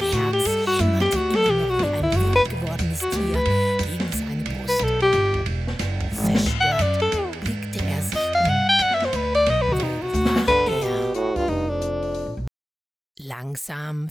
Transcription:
Already playing: upright bass E2
0.01 alto saxophone G4
0.12 upright bass A2, alto saxophone F#4, kick, hi-hat pedal, ride
0.33 alto saxophone G4, ride
0.45 upright bass G2, alto saxophone A4, kick, ride
0.67 alto saxophone F#4
0.79 upright bass F#2, alto saxophone E4, kick, hi-hat pedal, ride
1.00 alto saxophone G4, snare, ride
1.12 upright bass D2, alto saxophone F#4, kick, hi-hat pedal, ride
1.34 alto saxophone A4, snare, ride
1.46 upright bass B1, kick, ride
1.50 alto saxophone G4
1.70 alto saxophone F#4
1.79 upright bass G1, kick, snare, ride
1.83 alto saxophone D4
2.00 alto saxophone E4, kick
2.12 upright bass F#1, kick, hi-hat pedal, ride
2.16 alto saxophone F#4
2.33 alto saxophone B4, ride
2.45 upright bass E1, kick, ride
2.67 ride
2.79 upright bass E2, kick, hi-hat pedal, ride
3.00 alto saxophone F#4, ride
3.12 upright bass D2, kick, snare, hi-hat pedal, ride
3.16 alto saxophone G4
3.34 alto saxophone B4, kick, ride
3.45 upright bass G2, ride
3.79 upright bass F2, kick, hi-hat pedal, ride
4.00 snare, ride
4.12 upright bass D2, kick, ride
4.46 upright bass C2, kick, ride
4.69 alto saxophone B4
4.79 upright bass B1, kick, hi-hat pedal, ride
4.84 alto saxophone A4
5.00 alto saxophone G4, ride
5.13 upright bass G1, kick, hi-hat pedal, ride
5.34 kick, ride
5.46 upright bass E1, kick, ride
5.67 snare
5.79 upright bass F#1, kick, snare, hi-hat pedal, ride
6.00 kick, ride
6.12 upright bass G#1
6.24 mid tom
6.35 snare
6.46 upright bass A1, kick, crash
6.60 alto saxophone F#5
6.72 alto saxophone E5
6.79 upright bass F#2, alto saxophone D5, kick, hi-hat pedal, ride
7.00 alto saxophone A4, ride
7.12 upright bass E2, kick, hi-hat pedal, ride
7.33 ride
7.45 upright bass G#2, kick, ride
7.79 upright bass F#2, kick, ride
8.12 upright bass F2, alto saxophone D#5, kick, hi-hat pedal, ride
8.33 alto saxophone F5, ride
8.45 upright bass G2, alto saxophone F#5, kick, ride
8.69 alto saxophone G5
8.79 upright bass F#2, alto saxophone F#5, kick, hi-hat pedal, ride
8.91 alto saxophone E5, snare
9.00 snare, ride
9.05 alto saxophone C5
9.13 upright bass D2, alto saxophone B4, kick, hi-hat pedal, ride
9.35 alto saxophone D5, ride
9.46 upright bass B1, alto saxophone D#5, kick, snare, ride
9.62 alto saxophone B4
9.68 kick
9.73 alto saxophone F#4
9.80 upright bass E2, alto saxophone D#4, kick, ride
10.01 alto saxophone F#4, muted upright bass stroke
10.13 upright bass D2, hi-hat pedal
10.25 snare
10.36 snare
10.47 upright bass G1, trombone D3, alto saxophone B4, kick, crash
10.68 trombone C3, alto saxophone A4
10.81 trombone B2, alto saxophone G4, closed hi-hat
11.02 open hi-hat
11.14 trombone A2, alto saxophone F#4, closed hi-hat
11.36 trombone G2, alto saxophone F4, muted upright bass stroke, kick, open hi-hat
11.48 upright bass F1, trombone G2, alto saxophone D#4, kick, open hi-hat
11.69 trombone F2, alto saxophone D4
11.82 closed hi-hat
12.03 open hi-hat
12.14 open hi-hat
12.26 upright bass A1
12.37 upright bass B1

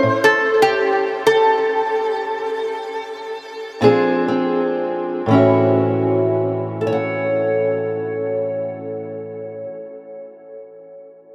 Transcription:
Already playing: resonator guitar played with a steel bar C5
0.03 steel-string acoustic guitar A2
0.24 resonator guitar played with a steel bar A4
0.62 resonator guitar played with a steel bar G4
1.27 resonator guitar played with a steel bar A4
3.81 steel-string acoustic guitar A#2 F3 C4 D4 G#4
4.28 steel-string acoustic guitar C4
5.26 steel-string acoustic guitar A2 E3
5.31 steel-string acoustic guitar C#4 E4 F#4
6.81 steel-string acoustic guitar A4
6.87 steel-string acoustic guitar C#5
6.93 steel-string acoustic guitar F#5

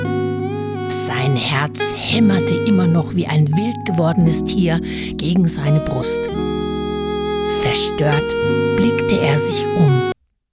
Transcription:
0.00 tine electric piano G#2 D#3 A#3 B3
0.05 tine electric piano C#4 F#4, tenor saxophone F#4
0.40 tenor saxophone G#4
0.76 tenor saxophone F#4
1.10 tenor saxophone F#4
1.80 tenor saxophone G#4
2.09 tine electric piano G#2 D#3 A#3
2.13 tine electric piano B3 C#4 G#4, tenor saxophone A#4
3.53 tine electric piano G#5
3.89 tine electric piano F#5
4.18 tine electric piano C#2 E3 G#3
4.23 tine electric piano B3 D#4 F#4
5.66 tenor saxophone D#4
6.02 tenor saxophone A#4
6.29 tine electric piano C#2 E3, tenor saxophone G4
6.34 tine electric piano G#3 B3 D#4, tenor saxophone G#4
6.39 tine electric piano F#4
8.12 tenor saxophone A#4
8.42 tine electric piano G#2 D#3 A#3
8.47 tine electric piano B3 C#4 F#4
9.51 tenor saxophone G#4
9.88 tenor saxophone F#4

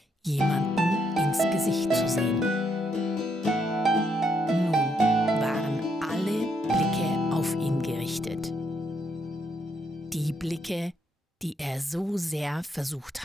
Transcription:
0.38 steel-string acoustic guitar E2 B2 E3 G3 B3 E4, resonator guitar played with a steel bar G5
0.77 resonator guitar played with a steel bar A5
0.91 steel-string acoustic guitar E3 G3 B3 E4
1.16 steel-string acoustic guitar E3 G3 B3 E4, resonator guitar played with a steel bar G5
1.39 steel-string acoustic guitar E3 G3 B3, resonator guitar played with a steel bar E5
1.44 steel-string acoustic guitar E4
1.65 steel-string acoustic guitar E3 G3 B3 E4
1.90 steel-string acoustic guitar E2 B2 E3 G3 B3 E4, resonator guitar played with a steel bar E5
2.18 resonator guitar played with a steel bar C#5
2.42 steel-string acoustic guitar E3 G3 B3, resonator guitar played with a steel bar B4
2.46 steel-string acoustic guitar E4
2.93 steel-string acoustic guitar E3 G3 B3 E4
3.17 steel-string acoustic guitar E3 G3 B3 E4
3.43 steel-string acoustic guitar A2 E3 A3 D4 E4
3.47 resonator guitar played with a steel bar F#5
3.85 resonator guitar played with a steel bar G5
3.95 steel-string acoustic guitar E3 A3 D4 E4
4.22 resonator guitar played with a steel bar F#5
4.47 steel-string acoustic guitar E3 A3 D4 E4, resonator guitar played with a steel bar E5
4.73 steel-string acoustic guitar A3 D4 E4, resonator guitar played with a steel bar G5
4.99 steel-string acoustic guitar A2 E3 A3 D4 E4, resonator guitar played with a steel bar F#5
5.28 resonator guitar played with a steel bar E5
5.54 steel-string acoustic guitar E3 A3 D4 E4
5.82 steel-string acoustic guitar A3 D4 E4
6.09 steel-string acoustic guitar E3 A3 D4 E4
6.40 steel-string acoustic guitar A3 D4 E4
6.64 steel-string acoustic guitar E2
6.69 steel-string acoustic guitar B2 E3, resonator guitar played with a steel bar G5
6.76 steel-string acoustic guitar G3 B3
6.83 steel-string acoustic guitar E4

